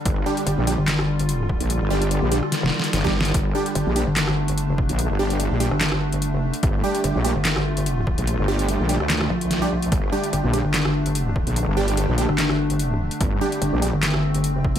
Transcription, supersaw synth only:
X:1
M:4/4
L:1/16
Q:"Swing 16ths" 1/4=146
K:Gm
V:1 name="Supersaw synth"
z2 [G,DG]4 [G,DG] z8 z | z2 [G,DG]4 [G,DG] z6 [G,DG] z2 | z2 [G,DG]4 [G,DG] z8 z | z2 [G,DG]4 [G,DG] z8 z |
z2 [G,DG]4 [G,DG] z8 z | z2 [G,DG]4 [G,DG] z6 [G,DG] z2 | z2 [G,DG]4 [G,DG] z8 z | z2 [G,DG]4 [G,DG] z8 z |
z2 [G,DG]4 [G,DG] z8 z |]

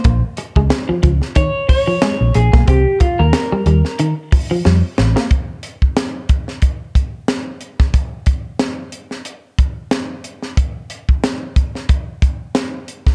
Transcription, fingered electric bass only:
X:1
M:4/4
L:1/16
Q:"Swing 16ths" 1/4=91
K:Cphr
V:1 name="Fingered electric bass" clef=bass
B,,, z2 D,, z2 D,, z6 B,,, B,,, _C,, | C,, z2 E,, z2 E,, z4 z F,, z =A,,, z | z16 | z16 |
z16 |]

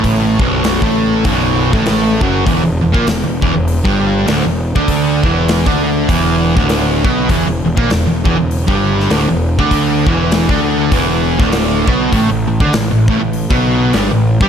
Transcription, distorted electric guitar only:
X:1
M:4/4
L:1/16
Q:"Swing" 1/4=99
K:Edor
V:1 name="Distorted electric guitar" clef=bass
[A,,A,]2 [B,,,B,,]3 [A,,A,]3 [B,,,B,,]3 [A,,A,]3 [F,,F,]2 | [E,,E,] E,, E,, [^A,,^A,] E,, E,, [E,,E,] E,,2 [G,,G,]3 [D,,D,] E,,2 [D,D]- | [D,D]2 [E,,E,]3 [D,D]3 [E,,E,]3 [D,,D,]3 [B,,B,]2 | [E,,E,] E,, E,, [^A,,^A,] E,, E,, [E,,E,] E,,2 [G,,G,]3 [D,,D,] E,,2 [D,D]- |
[D,D]2 [E,,E,]3 [D,D]3 [E,,E,]3 [D,,D,]3 [B,,B,]2 | [A,,A,] A,, A,, [D,D] A,, A,, [A,,A,] A,,2 [B,,B,]3 [G,,G,] A,,2 [G,G] |]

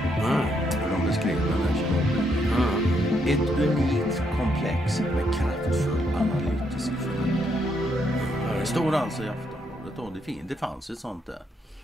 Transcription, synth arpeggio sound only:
X:1
M:4/4
L:1/16
Q:1/4=112
K:C
V:1 name="Synth arpeggio sound" clef=bass
F,, A,, A, D,, D,, D,, z F,, A,, A, D,, D,, D,, z F,, A,, | A, D,, D,, D,, z F,, A,, A, D,, D,, D,, z F,, A,, A, D,, | D,, D,, z F,, A,, A, D,, D,, D,, z F,, D, D,, D,, A, D, | C,,2 z12 z2 |
z16 |]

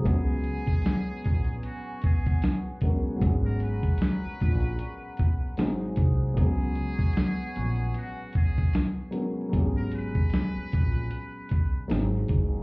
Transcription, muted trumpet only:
X:1
M:4/4
L:1/16
Q:"Swing 16ths" 1/4=76
K:G#m
V:1 name="Muted trumpet"
G8 F2 G3 z3 | z A B8- B2 z4 | G8 F2 G3 z3 | z A B8- B2 z4 |]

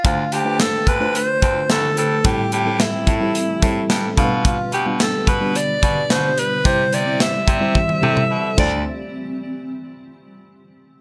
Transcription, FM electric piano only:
X:1
M:4/4
L:1/16
Q:1/4=109
K:Ddor
V:1 name="FM electric piano"
[A,DFc]2 z [A,DFB]3 z [A,DFc]4- [A,DFc] z4 | [G,CEA]2 z [G,CEA]3 z [G,CEA]2 z [G,CEA]4 [G,B,DAB]2- | [G,B,DAB]2 z [G,B,DF]3 z [G,B,DB]4- [G,B,DB] z4 | [G,CEc]2 z [G,CEd]3 z [G,CEc]2 z [G,CEA]4 [A,DFc]2 |
z16 |]
V:2 name="FM electric piano" clef=bass
D,6 z8 z2 | A,,6 z8 B,,2- | B,,4 z12 | C,6 z8 D,,2 |
z16 |]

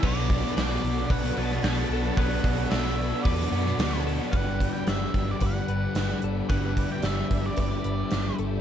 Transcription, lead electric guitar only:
X:1
M:4/4
L:1/16
Q:1/4=111
K:G
V:1 name="Lead electric guitar"
d4 d4 f2 a2 a4 | f4 e4 d6 z2 | f3 g e3 d f6 z2 | f3 g e3 d d6 z2 |]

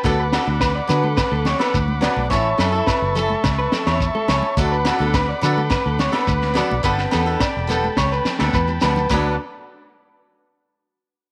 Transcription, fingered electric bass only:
X:1
M:4/4
L:1/16
Q:1/4=106
K:D
V:1 name="Fingered electric bass" clef=bass
D,,3 D,,3 D,3 D,,2 z D,,3 B,,, | A,,,2 F,,2 z F,,,3 C,,2 z E,,2 z C,, z | D,,3 D,,3 D,3 D,,2 z D,,3 B,,, | G,,,2 E,,2 z E,,,3 C,,2 z D,, E,,2 D,,2 |
D,,2 z12 z2 |]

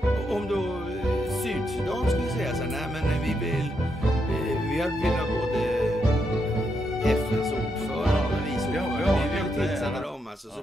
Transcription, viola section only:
X:1
M:4/4
L:1/8
Q:1/4=120
K:G
V:1 name="Viola section"
B B B z B B B B | B B B z B B B B | A A A z A A A A | A A A z A A A A |
B B B z B B B B |]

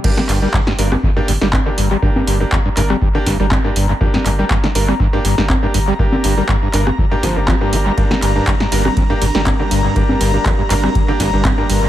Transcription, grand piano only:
X:1
M:4/4
L:1/16
Q:"Swing 16ths" 1/4=121
K:Gm
V:1 name="Grand piano"
[B,DG]3 [B,DG] z2 [B,DB] z2 [B,DG] z [B,DG] z [B,DG] z2 | [B,DG]3 [B,DG] z2 [B,DB] z2 [B,DG] z [B,DG] z [B,DG] z2 | [B,DG]3 [B,DG] z2 [B,DB] z2 [B,DG] z [B,DG] z [B,DG] z2 | [B,DG]3 [B,DG] z2 [B,DB] z2 [B,DG] [B,Dc] [B,DG] z [B,DG]3 |
[B,DG]3 [B,DG] z2 [B,DB] z2 [B,DG] z [B,DG] z [B,DG] z2 | [B,DG]3 [B,DG] z2 [B,DB] z2 [B,DG] z [B,DG] z [B,DG] z2 |]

